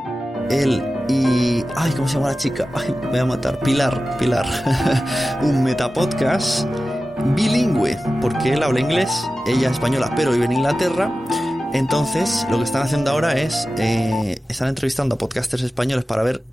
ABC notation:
X:1
M:2/4
L:1/16
Q:1/4=101
K:Bb
V:1 name="Upright piano"
g f d f2 e d2 | c d2 c2 A d c- | c2 d2 e3 d- | d e2 f2 g f a |
g f e g2 f e2 | d e2 d2 B e d- | d2 e2 f3 z | g f2 e g a b c'- |
c'2 b2 g b g a | b2 g2 a b g b | a2 f2 a3 d- | d e2 f2 g f a |]
V:2 name="Upright piano" clef=bass
[B,,D]2 [G,,B,]2 [A,,C]2 [G,,B,]2 | [F,,,F,,]2 [F,A,E]2 [C,,C,]2 [F,A,E]2 | [F,,,F,,]2 [F,A,E]2 [C,,C,]2 [F,A,E]2 | [C,,C,]2 [F,A,F]2 [F,,,F,,]2 [F,A,F]2 |
[C,,C,]2 [F,A,F]2 [F,,,F,,]2 [F,A,F]2 | [D,,,D,,]2 [F,B,F]2 [D,,,D,,]2 [F,B,F]2 | [D,,,D,,]2 [D,,,D,,]2 [F,B,F]2 [D,,,D,,]2 | [E,,,E,,]2 [G,B,E]2 [B,,,B,,]2 [G,B,E]2 |
[E,,,E,,]2 [G,B,E]2 [B,,,B,,]2 [G,B,E]2 | [=E,,,=E,,]2 [G,B,^C]2 [E,,=E,]2 [G,B,C]2 | [F,,A,]2 [G,,B,]2 [A,,C]2 [C,E]2 | [B,,,B,,]2 [F,B,D]2 [F,,,F,,]2 [F,B,D]2 |]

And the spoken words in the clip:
él y... Ay, ¿cómo se llama la chica? Ay, me voy a matar. Pilar, Pilar. Un metapodcast bilingüe, porque él habla inglés, ella es española, pero vive en Inglaterra. Entonces, lo que están haciendo ahora es, eh, están entrevistando a podcasters españoles para ver